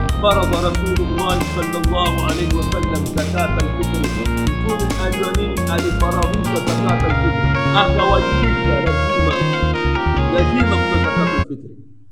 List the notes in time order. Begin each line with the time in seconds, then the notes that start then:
Already playing: F3 G#3
0.09 F2 D#5, kick, closed hi-hat
0.31 F1 C4 A#4, closed hi-hat
0.42 D#4, closed hi-hat
0.53 F3 C5, snare, closed hi-hat
0.64 F2
0.74 F2 G#3 A#4, kick, closed hi-hat
0.86 closed hi-hat
0.96 F1 D#4 C5, kick, closed hi-hat
1.18 F4 G4, closed hi-hat
1.29 F1 G4, snare, closed hi-hat
1.40 D#2 G#3 C5, snare, closed hi-hat
1.62 G4, closed hi-hat
1.73 closed hi-hat
1.83 F1 F2, kick, closed hi-hat
2.06 C2 D#4 C5, closed hi-hat
2.18 closed hi-hat
2.28 F3 D#5, snare, closed hi-hat
2.39 D#2
2.50 F1 G#3 C5, kick, closed hi-hat
2.62 closed hi-hat
2.72 F1 D#4 C5, kick, closed hi-hat
2.83 kick
2.93 F2 G4, closed hi-hat
3.06 closed hi-hat
3.15 F2 G#3, snare, closed hi-hat
3.38 F4 G4, closed hi-hat
3.49 G#1
3.59 A#1 A#2 F3 G#3 C#4 G#4 C#5, kick, closed hi-hat
3.81 A#1 C#4 A#4, closed hi-hat
3.94 closed hi-hat
4.04 F3 C5, snare, closed hi-hat
4.14 A#2
4.25 A#2 G#3 A#4, kick, closed hi-hat
4.37 closed hi-hat
4.47 A#1 C#4 C#5, kick, closed hi-hat
4.69 F4 G#4, closed hi-hat
4.79 A#1 G#4, closed hi-hat
4.90 G#1 G#3 C#5, snare, closed hi-hat
5.12 G#4 A#4, closed hi-hat
5.23 closed hi-hat
5.34 A#1 A#2, kick, closed hi-hat
5.57 F2 C#4 C#5, closed hi-hat
5.67 closed hi-hat
5.78 F3 F5, snare, closed hi-hat
5.90 G#1
6.00 A#1 G#3 C#5, kick, closed hi-hat
6.11 closed hi-hat
6.22 A#1 C#4 C#5, kick, closed hi-hat
6.34 kick
6.44 A#2 G4 G#4 A#4, closed hi-hat
6.56 closed hi-hat
6.66 A#2 G#3 G#4, snare
6.78 high tom
6.89 G4 A#4, mid tom
6.99 C2, floor tom
7.10 C#2 C#3 A#4 F5
7.32 A#3
7.43 C#2
7.54 F4 A#4 C#5
7.65 C#3
7.75 F3 C#4 C#5
7.88 C#2
7.97 F4 C5
8.09 A#1
8.20 A#3 A#4
8.31 C#2
8.41 A#1 C3 A#4 F5
8.64 C#2 C#3
8.86 D#2 D#3 C#5 F5
9.10 C#4 C#5
9.18 D#2
9.31 F4 C5 C#5
9.41 D#3
9.53 A#3 F4 F5
9.62 D#2
9.73 F4 A#4 D#5
9.84 C#2
9.95 C#4 G4 A#4
10.06 D#2
10.16 C#2 A#2 F4 G#4 C#5
10.38 D#2 C#4 D#5
10.60 F2 A#4 F5
10.84 G#3
10.94 F2
11.04 G#4 A#4 C#5
11.16 F3
11.27 F3 C4 C5
11.38 F2 D#4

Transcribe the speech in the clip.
فرض رسول الله صلى الله عليه وسلم زكاة الفطر mtume aliwa nini alifaradhisha zakata lfitri akawajibisha lazima lazima kutoa zakatu lfitri